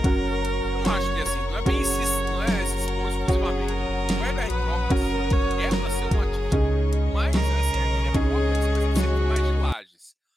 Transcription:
<<
  \new Staff \with { instrumentName = "String section" } { \time 4/4 \key fis \major \tempo 4 = 74 << { cis'''1 | dis'''1 | cis'''1 | } \\ { <cis'' fis'' ais''>1~ | <cis'' fis'' ais''>1 | <gis' cis'' dis''>1 | } >> }
  \new Staff \with { instrumentName = "Viola" } { \time 4/4 \key fis \major ais'4 cis''8 cis''8 cis''4 ais'4 | gis'8 ais'4 b'8 ais'8 cis''8 ais'8 gis'8~ | gis'8 r8 ais'4 gis'4 fis'4 | }
  \new Staff \with { instrumentName = "Upright piano" } { \time 4/4 \key fis \major <cis' fis' ais'>2 <cis' fis' gis'>2 | <cis' fis' cis''>2 <cis' fis' ais'>2 | <cis' dis' gis'>2 <cis' dis' gis'>2 | }
  \new Staff \with { instrumentName = "Upright piano" } { \clef bass \time 4/4 \key fis \major r1 | r1 | cis4. r2 r8 | }
  \new Staff \with { instrumentName = "Clean electric guitar" } { \time 4/4 \key fis \major <fis cis' fis' ais'>4. <cis' fis' ais'>8 <fis cis' fis' ais'>4 <fis cis' fis' ais'>4 | <fis cis' fis'>2 <fis cis' fis' ais'>4 <fis cis' fis' ais'>4 | <cis gis cis' dis' gis'>2 <gis cis' dis' gis'>4 <gis cis' dis' gis'>4 | }
  \new Staff \with { instrumentName = "Sub bass" } { \clef bass \time 4/4 \key fis \major fis,,8. fis,,8. eis,,8 fis,,2 | fis,,8. fis,,8. ais,,8 fis,,4. fis,,8 | cis,8. cis,8. b,,8 cis,2 | }
  \new DrumStaff \with { instrumentName = "Drums" } \drummode { \time 4/4 <hh bd>8 hh8 <hh sn>8 hh8 <hh bd>8 hh16 hh16 <hh sn>8 hh8 | <hh bd>8 hh8 <hh sn>8 hh8 <hh bd>8 <hh bd>16 hh16 <hh sn>8 <hh bd>8 | <hh bd>8 hh8 <hh sn>8 hh8 <hh bd>8 hh16 hh16 <hh sn>8 hh8 | }
>>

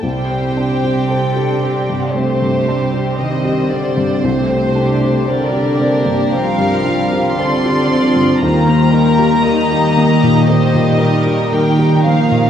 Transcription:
<<
  \new Staff \with { instrumentName = "Violin section" } { \time 4/4 \key c \dorian \tempo 4 = 57 g''2 c''4 ees''8 d''8 | c''4 d''4 f''4 c'''4 | bes''2 ees''4 g''8 f''8 | }
  \new Staff \with { instrumentName = "Violin section" } { \time 4/4 \key c \dorian << { c''4 a'8 g'2~ g'8 | g'2. d''4 | c''8 bes'8 ees''4 c''8 bes'8 bes'4 | } \\ { g'2 g'4 c''4~ | c''4 bes'2 a'4 | g'1 | } >> }
  \new Staff \with { instrumentName = "Grand piano" } { \time 4/4 \key c \dorian c,16 c'16 d'16 g'16 c''16 g'16 c'16 g,16 c'16 g,16 d'16 g'16 c''16 g'16 c'16 g,16 | c,16 c'16 d'16 g'16 c''16 g'16 c'16 g,16 c'16 g,16 d'16 g'16 c''16 g'16 c'16 g,16 | ees,16 bes16 ees'16 g'16 bes'16 g'16 bes16 bes,16 bes16 bes,16 ees'16 g'16 bes'16 g'16 bes16 bes,16 | }
  \new Staff \with { instrumentName = "Viola section" } { \time 4/4 \key c \dorian << { c'4 d'4 c'2 | c'8 d'8 d'4 c'8 f'4.~ | f'4 ees'8 ees'2~ ees'8 | } \\ { g8 c'4. a8 g4. | a4 g8 bes8 g4 g8 f8 | g2 g4 bes4 | } >> }
  \new Staff \with { instrumentName = "French horn section" } { \clef bass \time 4/4 \key c \dorian g2 c4 ees8 d8 | c4 d4 f4 c'4 | bes2 ees4 g8 f8 | }
  \new Staff \with { instrumentName = "Cello section" } { \clef bass \time 4/4 \key c \dorian c1~ | c2. d4 | ees1 | }
>>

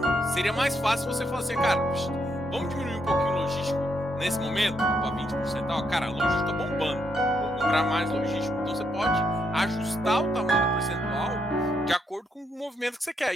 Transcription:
<<
  \new Staff \with { instrumentName = "Grand piano" } { \time 6/8 \key fis \minor \tempo 4. = 41 <eis'' cis''' eis'''>4. <cis'' gis'' cis'''>4. | <cis'' a'' cis'''>4. <fis'' cis''' fis'''>4. | <eis'' cis''' eis'''>4 <fis'' fis'''>8 <eis'' cis''' eis'''>4. | <fis'' cis''' fis'''>4. <gis'' d''' gis'''>4. | }
  \new Staff \with { instrumentName = "Grand piano" } { \time 6/8 \key fis \minor eis,,8 cis'8 b8 eis,8 cis'8 eis,8 | fis,,8 cis'8 a8 cis,8 cis'8 cis,8 | gis,,8 cis'8 b8 gis,8 cis'8 gis,8 | a,,8 a8 <cis' fis'>8 b,,8 gis8 <d' fis'>8 | }
>>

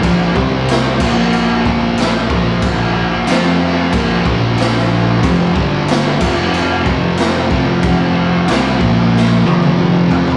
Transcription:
<<
  \new Staff \with { instrumentName = "Tonewheel organ" } { \time 4/4 \key bes \lydian \tempo 4 = 92 <bes f' c''>8 <c' g' d''>4 <bes f' c''>2~ <bes f' c''>8~ | <bes f' c''>4 <f c' g'>4 <bes f' c''>2 | <f c' g'>8 <g d' a'>4 <f c' g'>2~ <f c' g'>8~ | <f c' g'>4. <bes f' c''>4 <f c' g'>4. | }
  \new Staff \with { instrumentName = "Distorted electric guitar" } { \clef bass \time 4/4 \key bes \lydian <bes, f bes>8 <c g c'>4 <bes, f bes>4 <bes, f bes>4 <bes, f bes>8~ | <bes, f bes>4 <f c' f'>4 <bes, f bes>8 <bes, f bes>4. | <f, c f>8 <g, d g>4 <f, c f>4 <f, c f>4 <f, c f>8~ | <f, c f>4 <c g c'>8 <bes, f bes>4 <f, c f>4 <f, c f>8 | }
  \new Staff \with { instrumentName = "Distorted electric guitar" } { \clef bass \time 4/4 \key bes \lydian <bes, f bes>8 <c g c'>4 <bes, f bes>4 <bes, f bes>4 <bes, f bes>8~ | <bes, f bes>4 <f c' f'>4 <bes, f bes>8 <bes, f bes>4. | <f, c f>8 <g, d g>4 <f, c f>4 <f, c f>4 <f, c f>8~ | <f, c f>4 <c g c'>8 <bes, f bes>4 <f, c f>4 <f, c f>8 | }
  \new Staff \with { instrumentName = "Distorted electric guitar" } { \clef bass \time 4/4 \key bes \lydian <bes, f bes>8 <c g c'>4 <bes, f bes>4 <bes, f bes>4 <bes, f bes>8~ | <bes, f bes>4 <f c' f'>4 <bes, f bes>8 <bes, f bes>4. | <f, c f>8 <g, d g>4 <f, c f>4 <f, c f>4 <f, c f>8~ | <f, c f>4 <c g c'>8 <bes, f bes>4 <f, c f>4 <f, c f>8 | }
  \new Staff \with { instrumentName = "Fingered electric bass" } { \clef bass \time 4/4 \key bes \lydian bes,,8 c,4 bes,,4 bes,,4 bes,,8~ | bes,,4 f,4 bes,,8 bes,,4. | f,,8 g,,4 f,,4 f,,4 f,,8~ | f,,4 c,8 bes,,4 f,,4 f,,8 | }
  \new DrumStaff \with { instrumentName = "Drums" } \drummode { \time 4/4 <cymc bd>8 bd8 <cymc sn>8 <cymc bd>8 cymc8 bd8 <cymc sn>8 bd8 | <cymc bd>4 <cymc sn>4 <cymc bd>8 bd8 <cymc sn>16 sn8. | <cymc bd>8 bd8 <cymc sn>8 <cymc bd>8 cymc8 bd8 <cymc sn>8 bd8 | <cymc bd>4 <cymc sn>8 bd8 sn8 tommh16 tommh16 toml8 tomfh16 tomfh16 | }
>>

